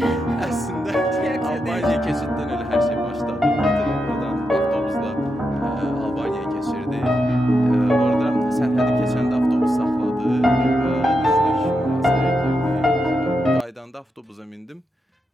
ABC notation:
X:1
M:4/4
L:1/16
Q:1/4=71
K:Abdor
V:1 name="Upright piano"
B4 d4 =d4 d3 f | e4 d8- d2 z2 | e4 d4 e8 | f3 =g =a4 f4 f3 e |]
V:2 name="Upright piano"
E,, B,, B, E G E B, B,, =D,, =D, B, F B, F B, D, | D,, D, B, E =G E B, D, D,, B, D, E G E B, D, | C,, C, A, E A E A, C, C,, A, C, E A E A, C, | =C,, =C, F, E =A E F, C, C,, F, C, E A E F, C, |]